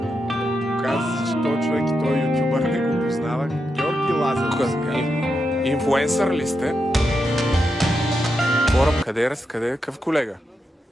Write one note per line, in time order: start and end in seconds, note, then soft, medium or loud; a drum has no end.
0.00 1.76 A#2 medium
0.00 0.94 G4 soft
0.30 0.61 A#3 soft
0.30 0.88 G4 medium
0.61 1.18 A#3 soft
0.88 1.73 F3 medium
0.88 1.35 F4 medium
1.19 4.07 A#3 soft
1.35 1.45 D#4 medium
1.45 2.04 D#4 medium
1.45 2.05 G4 soft
1.76 2.62 D#3 medium
2.04 2.64 C4 medium
2.04 5.26 G4 soft
2.34 3.46 D#4 soft
2.62 2.91 G3 soft
2.62 3.25 A#3 medium
2.92 3.21 F3 medium
3.21 3.50 D#3 medium
3.50 4.35 D3 medium
3.79 5.19 D4 soft
3.79 4.36 G4 medium
4.07 5.19 A#3 medium
4.36 4.65 C3 medium
4.36 4.90 F4 medium
4.65 4.94 D3 medium
4.94 5.23 D#3 medium
4.94 5.22 D4 medium
5.23 6.95 F2 medium
5.23 6.34 C4 medium
5.52 6.36 C4 soft
5.79 6.91 A3 medium
6.08 6.91 F3 medium
6.37 6.95 C4 soft
6.66 6.92 G4 medium
6.95 7.53 A#2 medium
6.95 7.40 A#2 medium
6.95 7.53 D3 medium
6.95 7.51 F3 medium
6.95 7.53 A#3 medium
6.95 7.23 D4 medium
6.95 7.53 D4 medium
6.95 7.55 G4 medium
6.95 7.55 D5 medium
6.95 kick loud
6.95 clap medium
6.95 ride medium
7.23 7.52 C4 medium
7.23 ride medium
7.39 clap medium
7.52 7.75 F2 medium
7.52 7.81 F3 medium
7.52 7.82 A#3 medium
7.52 7.81 D4 medium
7.52 8.38 G5 loud
7.52 ride medium
7.56 7.81 G4 medium
7.81 8.48 A#2 medium
7.81 8.40 A#2 medium
7.81 8.40 D3 medium
7.81 8.40 F3 medium
7.81 8.41 A#3 medium
7.81 8.39 D4 medium
7.81 8.10 D#4 medium
7.81 8.39 G4 medium
7.81 snare loud
7.81 clap medium
7.81 ride medium
8.11 8.39 D4 medium
8.11 ride medium
8.25 clap medium
8.39 8.67 A#3 soft
8.39 8.68 C4 medium
8.39 8.69 D4 soft
8.39 8.68 G4 soft
8.39 8.69 F5 medium
8.39 ride medium
8.43 8.68 F3 soft
8.67 9.02 D#2 medium
8.67 9.02 D#3 medium
8.67 9.02 G3 medium
8.67 9.02 A#3 medium
8.67 8.96 D4 medium
8.67 9.02 D#4 medium
8.67 9.02 G4 medium
8.67 9.02 D#5 medium
8.67 kick loud
8.67 clap medium
8.67 ride medium
8.97 9.02 C4 medium
8.97 ride medium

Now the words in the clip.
Оказва се, че той човек и той ютубър не го познавах. Георги Лазаров се Ка- казва. и- Инфлуенсър ли сте? Какво, раб- къде е, къде е, какъв колега?